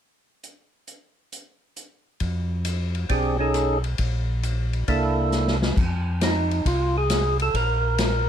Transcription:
0.43 closed hi-hat soft
0.87 closed hi-hat soft
1.32 closed hi-hat medium
1.76 closed hi-hat soft
2.20 3.06 F2 medium
2.20 kick soft
2.20 ride soft
2.65 hi-hat pedal medium
2.65 ride medium
2.95 ride soft
3.09 3.95 B1 medium
3.09 3.36 C4 soft
3.09 3.37 D4 soft
3.09 3.37 G4 soft
3.09 3.37 G#4 soft
3.09 kick soft
3.09 ride soft
3.39 3.78 C#4 soft
3.39 3.78 D#4 soft
3.39 3.79 G#4 soft
3.39 3.79 A4 medium
3.54 cross-stick medium
3.54 hi-hat pedal soft
3.54 ride soft
3.84 ride soft
3.98 4.84 A#1 medium
3.98 kick soft
3.98 ride medium
4.43 hi-hat pedal soft
4.43 ride soft
4.73 ride soft
4.88 5.73 C2 medium
4.88 5.56 A#3 soft
4.88 5.56 D4 soft
4.88 5.57 E4 soft
4.88 5.57 A4 medium
4.88 kick soft
4.88 ride soft
5.32 snare soft
5.32 hi-hat pedal medium
5.47 snare soft
5.62 snare medium
5.77 6.61 F2 medium
5.77 kick medium
5.77 crash medium
6.21 6.68 D#4 medium
6.21 snare medium
6.21 hi-hat pedal medium
6.21 ride medium
6.51 ride soft
6.65 7.50 C2 medium
6.65 6.97 F4 medium
6.65 kick soft
6.65 ride medium
6.97 7.38 G#4 medium
7.10 snare medium
7.10 hi-hat pedal medium
7.10 ride medium
7.39 7.56 A4 medium
7.39 ride soft
7.54 8.29 A#1 medium
7.54 8.29 A#4 medium
7.54 kick soft
7.54 ride medium
7.98 snare medium
7.98 hi-hat pedal medium
7.98 ride medium

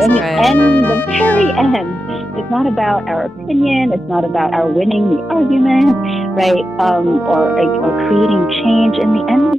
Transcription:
0.00 0.22 D2 loud
0.09 0.19 F3 medium
0.09 0.18 A#3 medium
0.09 0.18 F4 medium
0.09 0.20 D5 loud
0.33 0.95 D#2 medium
0.33 0.82 D#5 loud
0.58 0.68 D#3 medium
0.58 0.67 A#3 medium
0.58 0.67 G4 medium
0.82 0.92 D#3 medium
0.82 0.91 A#3 medium
0.82 0.92 G4 medium
0.82 1.07 D#5 loud
1.07 1.69 F2 medium
1.07 1.58 G4 loud
1.32 1.42 C3 medium
1.32 1.41 A3 medium
1.32 1.41 F4 medium
1.56 1.66 C3 medium
1.56 1.66 A3 medium
1.56 1.66 F4 medium
1.56 1.84 A4 medium
1.82 2.46 G1 medium
1.82 2.32 A#4 medium
2.07 2.17 A#2 medium
2.07 2.16 A#3 medium
2.07 2.17 D#4 medium
2.33 2.42 A#2 medium
2.33 2.43 A#3 medium
2.33 2.42 D#4 medium
2.33 2.60 G4 medium
2.59 3.22 F1 medium
2.59 3.35 A4 medium
2.84 2.94 C3 medium
2.84 2.93 F3 medium
2.84 2.93 F4 soft
3.09 3.19 C3 medium
3.09 3.19 F3 medium
3.09 3.19 F4 soft
3.35 3.98 C2 medium
3.35 3.47 F3 medium
3.60 3.85 C3 medium
3.60 3.70 F3 soft
3.60 3.69 F4 soft
3.85 4.13 D#3 medium
3.85 3.95 F3 soft
3.85 3.95 F4 soft
4.11 4.81 A#1 soft
4.11 4.87 F3 medium
4.11 4.87 F4 soft
4.11 4.37 A#4 soft
4.11 4.81 D5 soft
4.35 4.60 A4 soft
4.60 4.71 G4 soft
4.85 5.58 A#1 medium
4.85 5.36 A#3 medium
4.85 5.59 D4 soft
4.85 5.61 F4 soft
4.85 7.07 D5 soft
5.35 5.59 G#3 medium
5.59 6.31 A#1 medium
5.59 6.54 G3 medium
5.59 5.83 D#4 medium
5.59 6.34 G4 medium
5.84 6.10 D#4 medium
6.08 7.05 F4 medium
6.32 7.07 A#1 medium
6.32 7.05 A4 medium
6.81 6.92 A3 medium
7.05 7.82 G1 medium
7.05 7.82 A#3 loud
7.05 7.17 G4 medium
7.05 7.80 A#4 medium
7.05 7.82 A#4 medium
7.31 7.57 D#4 medium
7.56 7.83 F4 medium
7.80 8.56 D#2 medium
7.80 8.55 D#4 loud
7.80 8.08 G4 medium
7.80 8.57 A#4 medium
7.80 8.54 C5 medium
8.06 8.32 A4 medium
8.30 8.55 G4 medium
8.55 9.28 F2 medium
8.55 9.53 D4 medium
8.55 9.28 F4 medium
8.55 9.31 A#4 medium
8.55 9.29 D5 medium
9.29 9.53 F2 soft
9.29 9.53 F4 soft
9.29 9.53 A4 soft
9.29 9.53 C5 soft

